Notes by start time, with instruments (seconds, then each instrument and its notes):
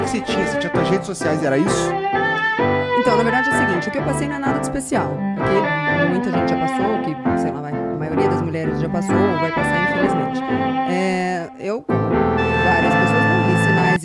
0.04 cello C4
0.27 double bass D2, grand piano D2 D3 G3 A#3 D4 A4, bandoneon A#3 G4 A4, cello D4
0.74 grand piano C2 C3 E3 G3 C4 G4, double bass C2, bandoneon C4 E4 G4
1.20 double bass G1, grand piano G1 G2 E3 G3 C4 G4, bandoneon C4 E4 G4
1.43 cello E4
1.66 grand piano C2 C3 E3 G3 C4 G4, double bass C2, bandoneon C4 E4 G4, cello F4
1.91 cello G4
2.12 grand piano G1 G2 E3 G3 C4 G4, double bass G1, bandoneon C4 E4 G4, cello A4
2.58 grand piano G1 G2 D3 G3 B3 E4, double bass G1, bandoneon B3 E4 G4, cello B4
3.05 grand piano D2 D3 G3 B3 E4, double bass D2, bandoneon B3 E4 G4
3.29 cello A4
3.51 grand piano G1 G2 D3 G3 B3 E4, double bass G1, bandoneon B3 E4 G4
3.76 cello D4
3.98 grand piano D2 D3 G3 B3 E4, double bass D2, bandoneon B3 E4 G4, cello E4
4.45 grand piano C2 C3 D3 G3 C4 E4, double bass C2, bandoneon C4 D4 E4
4.93 grand piano G1 G2 D3 G3 C4 E4, double bass G1, bandoneon C4 D4 E4
5.16 cello G3
5.39 grand piano C2 C3 D3 G3 C4 E4, double bass C2, bandoneon C4 D4 E4, cello E4
5.64 cello D4
5.87 double bass G1, grand piano G1 G2 D3 G3 C4 E4, bandoneon C4 D4 E4
6.10 cello B3
6.32 grand piano F2 C3 F3 A3 F4, double bass F2, bandoneon A3 C4 F4, cello C4
6.79 double bass C2, grand piano C2 C3 F3 A3 F4, bandoneon A3 C4 F4
7.25 grand piano F2 C3 F3 A3 F4, double bass F2, bandoneon A3 C4 F4
7.71 grand piano C2 C3 F3 A3 F4, double bass C2, bandoneon A3 C4 F4
7.95 double bass F1
8.00 grand piano E2
8.06 grand piano F2
8.12 grand piano F#2
8.17 grand piano G1 G2 D3 G3 B3 G4, double bass G1, bandoneon G3 B3 D4
8.63 double bass D2, grand piano D2 D3 G3 B3 G4, bandoneon G3 B3 D4
8.87 cello G3
9.09 grand piano G1 G2 D3 G3 B3 G4, double bass G1, bandoneon G3 B3 D4, cello E4
9.55 double bass D2, grand piano D2 D3 G3 B3 G4, bandoneon G3 B3 D4, cello D4
9.79 double bass A#1
9.84 grand piano A1
9.90 grand piano A#1
9.96 grand piano B1
10.01 double bass C2, grand piano C2 C3 E3 A3 C4 G4, bandoneon A3 C4 E4, cello C4
10.48 grand piano G1 G2 E3 A3 C4 G4, double bass G1, bandoneon A3 C4 E4
11.89 grand piano A1 A2 E3 A3 C4 G4, double bass A1, bandoneon A3 C4 G4
12.10 grand piano E1 E2 E3 A3 C4 G4, double bass E1, bandoneon A3 C4 G4
12.37 cello E3, bandoneon A5
12.80 grand piano A1 A2 D3 A3 C4 F5, double bass A1, bandoneon C4 D4 F5
13.76 double bass B1, grand piano B1 B2 D3 A3 B3 G4, bandoneon A3 B3 G4